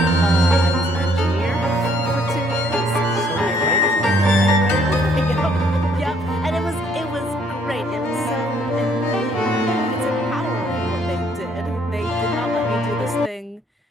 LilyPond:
<<
  \new Staff \with { instrumentName = "Violin" } { \time 6/8 \key bes \minor \tempo 4. = 91 f'''4.~ f'''16 ges'''16 a'''16 ges'''16 f'''16 ees'''16 | des'''8 ees'''8 f'''8 ees'''8 des'''8 f'''8 | f'''8 d'''16 ges'''16 aes'''8 bes'''4. | \key bes \major g'''8 a'''8 bes'''8 g'''8 ees'''8 ees'''8 |
d'''4. r4. | f''8. ees''16 d''8 bes'8. c''16 d''8 | ees''8 bes'8 c''8 d''8. ees''16 g''8 | fis''8. f''16 ees''8 c''8. d''16 ees''8 |
f''4. r4. | f''8. ees''16 d''8 bes'8. c''16 d''8 | }
  \new Staff \with { instrumentName = "Violin" } { \time 6/8 \key bes \minor r4 bes'16 r4 r16 a'16 r16 | bes'8 bes'8 bes'8 bes'8 bes'8 bes'8 | aes'8 aes'8 aes'8 aes'8 aes'8 aes'8 | \key bes \major bes'8 bes'8 bes'8 c''8 c''8 c''8 |
bes'8 bes'8 bes'8 a'8 bes'8 a'8 | f'8. ees'16 d'8 bes8. c'16 d'8 | ees'8 bes8 c'8 d'8. ees'16 g'8 | fis'8. f'16 ees'8 c'8. d'16 ees'8 |
f'4. r4. | f'8. ees'16 d'8 bes8. c'16 d'8 | }
  \new Staff \with { instrumentName = "Viola" } { \time 6/8 \key bes \minor r4 des'16 r16 c'8 des'8 ees'8 | des'8 des'8 des'8 des'8 des'8 des'8 | d'8 d'8 d'8 d'8 d'8 d'8 | \key bes \major d'8 d'8 d'8 ees'8 ees'8 ees'8 |
d'8 d'8 d'8 c'8 c'8 c'8 | f'16 d'16 f'16 d'16 f'16 d'16 f'16 d'16 f'16 d'16 f'16 d'16 | bes16 c'16 bes16 c'16 bes16 c'16 bes16 c'16 bes16 c'16 bes16 c'16 | a16 c'16 a16 c'16 a16 c'16 f'16 d'16 f'16 d'16 f'16 d'16 |
c'16 a16 c'16 a16 c'16 a16 c'16 a16 c'16 a16 c'16 a16 | f'16 d'16 f'16 d'16 f'16 d'16 f'16 d'16 f'16 d'16 f'16 d'16 | }
  \new Staff \with { instrumentName = "Cello" } { \clef bass \time 6/8 \key bes \minor f,4. f,4. | bes,4. bes,4. | bes,4. bes,4. | \key bes \major g,4. ees,4. |
f,4. f,4. | bes,4. bes,4. | bes,4. bes,4. | a,4. bes,4. |
f,4. f,4. | bes,4. bes,4. | }
>>